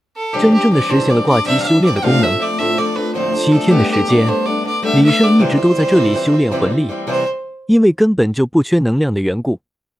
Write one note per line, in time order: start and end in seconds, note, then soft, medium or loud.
0.16 0.35 A4 medium
0.33 0.52 C3 medium
0.33 0.52 E3 medium
0.33 0.53 G3 medium
0.33 0.53 C4 medium
0.33 0.51 D4 medium
0.33 0.52 G4 medium
0.52 0.71 G3 soft
0.52 0.72 C4 soft
0.52 0.71 D4 soft
0.52 0.70 G4 medium
0.71 0.90 E3 soft
0.71 0.90 G3 soft
0.71 0.89 C4 soft
0.71 0.88 D4 medium
0.71 0.92 D5 medium
0.89 1.09 C3 medium
0.89 1.06 E3 medium
0.89 1.08 G3 medium
0.89 1.09 C4 medium
0.89 1.08 D4 medium
0.89 1.12 C5 medium
1.07 1.27 E3 medium
1.07 1.28 G3 medium
1.07 1.27 C4 medium
1.07 1.25 D4 medium
1.07 1.28 D5 medium
1.27 1.45 G3 soft
1.27 1.46 C4 soft
1.27 1.46 D4 soft
1.27 1.45 D5 medium
1.45 1.64 C3 medium
1.45 1.65 E3 medium
1.45 1.65 G3 medium
1.45 1.65 C4 medium
1.45 1.63 D4 medium
1.45 1.59 E5 medium
1.62 1.83 D4 soft
1.62 1.68 F5 medium
1.66 1.83 G3 soft
1.66 1.84 C4 soft
1.66 1.84 E5 medium
1.83 2.02 E3 soft
1.83 2.03 G3 medium
1.83 2.02 C4 medium
1.83 2.03 D4 medium
1.83 1.97 D5 medium
1.97 2.05 G5 medium
2.02 2.21 D2 medium
2.02 2.21 A2 medium
2.02 2.21 F3 medium
2.02 2.22 A3 medium
2.02 2.21 C4 medium
2.02 2.20 D4 medium
2.02 2.25 F5 loud
2.21 2.38 F3 soft
2.21 2.40 A3 soft
2.21 2.41 C4 soft
2.21 2.40 D4 soft
2.21 2.43 E5 medium
2.39 2.58 F3 medium
2.39 2.59 A3 soft
2.39 2.58 C4 soft
2.39 2.58 D4 medium
2.39 2.60 D5 medium
2.59 2.79 D2 medium
2.59 2.78 A2 medium
2.59 2.75 F3 medium
2.59 2.77 A3 medium
2.59 2.78 C4 medium
2.59 2.78 D4 medium
2.59 2.80 E5 medium
2.77 2.96 F3 medium
2.77 2.97 A3 medium
2.77 2.95 C4 medium
2.77 2.94 D4 medium
2.77 2.97 D5 medium
2.95 3.14 F3 soft
2.95 3.15 A3 soft
2.95 3.15 C4 soft
2.95 3.15 D4 soft
2.95 3.14 B4 medium
3.14 3.33 D2 medium
3.14 3.34 A2 medium
3.14 3.34 F3 medium
3.14 3.34 A3 medium
3.14 3.33 C4 medium
3.14 3.32 D4 medium
3.14 3.53 C5 medium
3.33 3.51 F3 soft
3.33 3.52 A3 soft
3.33 3.53 C4 soft
3.33 3.52 D4 soft
3.52 3.71 F3 soft
3.52 3.70 A3 medium
3.52 3.72 C4 medium
3.52 3.72 D4 medium
3.52 3.72 A4 medium
3.71 3.90 G3 medium
3.71 3.90 A3 medium
3.71 3.90 B3 medium
3.71 3.88 D4 medium
3.71 3.90 G4 loud
3.89 4.08 A3 soft
3.89 4.09 B3 soft
3.89 4.08 D4 soft
3.89 4.10 G4 medium
4.08 4.27 G3 soft
4.08 4.27 A3 soft
4.08 4.26 B3 medium
4.08 4.25 D4 medium
4.08 4.30 D5 medium
4.27 4.44 G3 medium
4.27 4.46 A3 medium
4.27 4.46 B3 medium
4.27 4.46 D4 medium
4.27 4.47 C5 medium
4.45 4.65 G3 medium
4.45 4.65 A3 medium
4.45 4.64 B3 medium
4.45 4.63 D4 medium
4.45 4.65 D5 medium
4.64 4.82 A3 soft
4.64 4.83 B3 soft
4.64 4.83 D4 soft
4.64 4.83 D5 medium
4.82 5.02 G3 medium
4.82 5.02 A3 medium
4.82 5.02 B3 medium
4.82 5.00 D4 medium
4.82 5.02 E5 medium
5.02 5.20 A3 soft
5.02 5.21 B3 soft
5.02 5.21 D4 soft
5.02 5.25 E5 medium
5.20 5.39 G3 medium
5.20 5.40 A3 medium
5.20 5.40 B3 medium
5.20 5.41 D4 medium
5.20 5.41 D5 medium
5.39 5.58 C3 medium
5.39 5.59 E3 medium
5.39 5.59 G3 medium
5.39 5.58 C4 medium
5.39 5.56 E4 medium
5.39 6.68 C5 medium
5.58 5.76 G3 soft
5.58 5.77 C4 soft
5.58 5.77 E4 soft
5.76 5.96 E3 soft
5.76 5.95 G3 medium
5.76 5.95 C4 medium
5.76 5.94 E4 medium
5.95 6.16 C3 medium
5.95 6.12 E3 medium
5.95 6.14 G3 medium
5.95 6.14 C4 medium
5.95 6.14 E4 medium
6.14 6.33 E3 medium
6.14 6.34 G3 medium
6.14 6.33 C4 medium
6.14 6.31 E4 medium
6.32 6.51 G3 soft
6.32 6.52 C4 soft
6.32 6.52 E4 medium
6.51 6.71 C3 medium
6.51 6.71 E3 medium
6.51 6.71 G3 medium
6.51 6.70 C4 medium
6.51 6.69 E4 medium
6.70 6.88 G3 soft
6.70 6.89 C4 soft
6.70 6.89 E4 soft
6.88 7.06 E3 medium
6.88 7.07 G3 medium
6.88 7.07 C4 medium
6.88 7.08 E4 medium
7.07 7.23 C3 medium
7.07 7.23 E3 medium
7.07 7.24 G3 medium
7.07 7.24 C4 medium
7.07 7.24 E4 medium
7.07 7.27 C5 medium